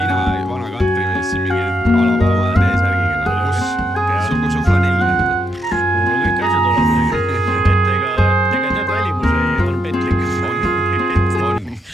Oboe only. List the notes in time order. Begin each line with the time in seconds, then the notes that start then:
Already playing: F#5
0.80 G#5
1.50 F5
2.20 D#5
2.55 F5
3.26 F#5
3.95 G#5
4.65 F5
5.01 F#5
5.63 A#5
5.72 G#5
6.41 A#5
7.13 G#4
8.17 C5
8.87 C5
9.23 A#4
9.93 G#4